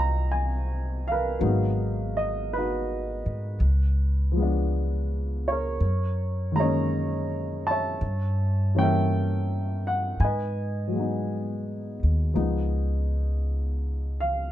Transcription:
Already playing: C2 D#3 G#3 C4 D#4 F4 C5 D#5 F5 G5
0.00 A#5
0.31 G#5
1.08 A#4 F5
1.12 B4
1.39 G#1 F#3 G#3 B3 D#4
2.17 D#5
2.53 B4
2.57 D#4 F#4
3.26 G#2
3.60 C#2
4.32 F3
4.36 G#3 B3
4.42 D4
5.48 C#5
5.52 A#4
5.80 F#2
6.52 D#3 G#3 A#5
6.59 A#3 C#4 C#5 D#5
7.67 A5
7.71 C#5 E5
8.01 G2
8.75 E3 G3 A#3 C#4 G5
8.83 A#4 E5
9.87 F#5
10.20 G#2 G#5
10.24 B4 D#5
10.88 F#3
10.92 G#3
10.96 B3 D#4
12.03 D#2
12.34 C#2 F3 G#3 B3 D#4
14.20 F5

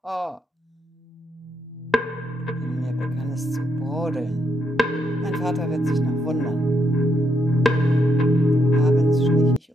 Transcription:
0.51 E3
1.36 B2
1.87 D#4
1.93 C#4, cross-stick
3.90 G#4
4.80 cross-stick
7.66 cross-stick

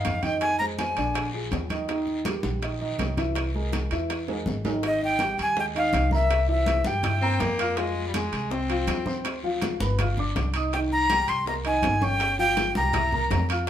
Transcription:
Already playing: D#3 D#4 D#5 F5
0.05 F2, high bongo, low bongo, high conga, high timbale, short guiro
0.23 D#3 D#4 D#5 G5, high bongo, high conga, high timbale, short guiro
0.41 G#5, high bongo, high conga, high timbale, long guiro
0.59 G#3 G#4 C5 A#5, high bongo, high conga
0.78 G#3 G#4 C5 G#5, high bongo, high conga, high timbale, short guiro
0.97 A#1 D3 D4 D5, high bongo, high conga, high timbale, short guiro
1.14 high bongo, high conga, high timbale, long guiro
1.33 F3 F4 G#4, high conga
1.51 D#2, high bongo, low bongo, high conga, high timbale, short guiro
1.70 D#3 D#4 D#5, high bongo, high conga, high timbale, short guiro
1.88 D#3 D#4 D#5, high bongo, high conga, high timbale, long guiro
2.07 high bongo, high conga
2.25 G3 G4 A#4, high bongo, high conga, high timbale, short guiro
2.43 A#1, high bongo, high conga, short guiro
2.62 D#3 D#4 D#5, high bongo, high conga, high timbale, long guiro
2.81 D#3 D#4 D#5, high conga
2.98 C2, high bongo, low bongo, high conga, high timbale, low timbale, short guiro
3.17 E3 E4 E5, high bongo, high conga, high timbale, short guiro
3.35 high bongo, high conga, high timbale, long guiro
3.54 G#3 G#4 A#4, high bongo, high conga
3.72 G#3 G#4, high bongo, high conga, high timbale, short guiro
3.91 E2 E3 E4 E5, high bongo, high conga, high timbale, short guiro
4.10 high bongo, high conga, high timbale, long guiro
4.28 G#3 G#4 A#4, high conga, high timbale
4.46 G#1, high bongo, low bongo, high conga, short guiro
4.65 D#3 D#4 D#5, high bongo, high conga, low timbale, short guiro
4.83 D#3 D#4 D#5, high bongo, high conga, high timbale, long guiro
5.02 G5, high conga
5.19 G3 G4 G5, high bongo, high conga, high timbale, short guiro
5.38 D#2, high conga, high timbale, short guiro
5.42 G#5
5.56 G#3 G#4 G5 G#5, high bongo, high conga, long guiro
5.75 D#3 D#4 D#5 F5, high conga, high timbale
5.93 C2, high bongo, low bongo, high conga, high timbale, short guiro
6.11 A#3 A#4 E5 A#5, high conga, short guiro
6.30 high bongo, high conga, high timbale, long guiro
6.48 E3 E4 E5, high conga
6.66 high bongo, high conga, high timbale, short guiro
6.84 G2 G3 G4 G5, high bongo, high conga, short guiro
7.03 E4 E5 E6, high bongo, high conga, low conga, high timbale, long guiro
7.21 A#3 C4 A#4 A#5, high bongo, high conga
7.40 F2 A#3, high bongo, low bongo, high conga, high timbale, short guiro
7.58 F4 F5 F6, high bongo, high conga, high timbale, short guiro
7.77 F3 G#3 F4 F5, high bongo, high conga, high timbale, long guiro
7.96 high conga
8.07 G3
8.14 G#3 G#4 G#5, high bongo, high conga, high timbale, short guiro
8.32 C2, high conga, high timbale, short guiro
8.50 C4 C5 C6, high bongo, high conga, long guiro
8.70 F3 F4 F5, high conga, high timbale
8.87 D2, high bongo, low bongo, high conga, high timbale, short guiro
9.06 C4 C5 C6, high conga, short guiro
9.25 high bongo, high conga, high timbale, long guiro
9.43 F3 F4 F5, high conga
9.62 high bongo, high conga, high timbale, short guiro
9.80 G1 B3 B4 B5, high conga, short guiro
9.99 F4 F5 F6, high bongo, high conga, low conga, high timbale, long guiro
10.17 D4 D5 D6, high bongo, high conga, low conga
10.35 C2, high bongo, low bongo, high conga, high timbale, short guiro
10.54 D#4 D#5 D#6, high bongo, high conga, high timbale, short guiro
10.72 D#3 D#4 G5, high bongo, high conga, high timbale, long guiro
10.92 A#5, high conga
11.09 G3 G4 G5, high bongo, high conga, high timbale, short guiro
11.28 C2 C6, high conga, high timbale, short guiro
11.46 A#3 A#4 A#5, high bongo, high conga, long guiro
11.64 D#3 D#4 D#5 G#5, high conga, high timbale
11.82 G1, high bongo, low bongo, high conga, high timbale, short guiro
12.01 C#4 C#5 G5 C#6, high conga, short guiro
12.20 high bongo, high conga, high timbale, long guiro
12.39 F3 F4 F5 G5, high conga
12.57 high bongo, high conga, high timbale, short guiro
12.75 C2 G3 G4 G5 A#5, high bongo, high conga, short guiro
12.93 E4 E5 E6, high bongo, high conga, low conga, high timbale, long guiro
13.12 A#3 A#4 A#5, high bongo, high conga, low conga
13.31 F2, high bongo, low bongo, high conga, high timbale, low timbale, short guiro
13.49 F4 F5 F6, high bongo, high conga, high timbale, short guiro

